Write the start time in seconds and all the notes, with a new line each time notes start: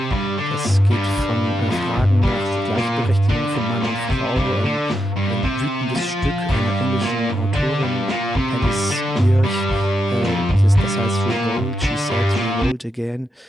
Already playing: C3 C4
0.10 G2 G3, kick, open hi-hat
0.37 D3 D4, open hi-hat
0.65 G2, snare, open hi-hat
0.91 G2 G3, open hi-hat
1.17 kick, open hi-hat
1.44 open hi-hat
1.69 F2 F3, snare, open hi-hat
1.96 G2, kick, open hi-hat
2.22 G2 G3, kick, open hi-hat
2.51 open hi-hat
2.75 A#2 A#3, snare, open hi-hat
3.02 G2, open hi-hat
3.29 D3 D4, kick, open hi-hat
3.55 G2 G3, open hi-hat
3.81 A#2 A#3, snare, open hi-hat
4.09 C3 C4, kick, open hi-hat
4.36 G2 G3, kick, open hi-hat
4.63 D3 D4, open hi-hat
4.89 G2, snare, open hi-hat
5.16 G2 G3, open hi-hat
5.43 C3 C4, kick, open hi-hat
5.71 open hi-hat
5.96 F3 F4, snare, open hi-hat
6.22 kick, open hi-hat
6.48 G2 G3, kick, crash
6.75 open hi-hat
7.01 A#2 A#3, snare, open hi-hat
7.29 G2, open hi-hat
7.54 D3 D4, kick, open hi-hat
7.82 G2 G3, open hi-hat
8.08 A#2 A#3, snare, open hi-hat
8.33 C3 C4, kick, open hi-hat
8.62 G2 G3, kick, open hi-hat
8.89 D3 D4, open hi-hat
9.15 G2, snare, open hi-hat
9.42 G2 G3, open hi-hat
9.69 kick, open hi-hat
9.96 open hi-hat
10.23 F2 F3, snare, open hi-hat
10.48 G2, kick, open hi-hat
10.76 G2 G3, kick, open hi-hat
11.03 open hi-hat
11.28 A#2 A#3, snare, open hi-hat
11.55 G2, open hi-hat
11.82 D3 D4, kick, open hi-hat
12.09 G2 G3, open hi-hat
12.34 A#2 A#3, snare, open hi-hat
12.61 C3 C4, kick, open hi-hat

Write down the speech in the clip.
Das geht von äh, Fragen nach Gleichberechtigung von Mann und Frau, ein, ein wütendes Stück einer englischen Autorin, Alice Birch, äh, das, das heißt Revolt, She Said, Revolt Again,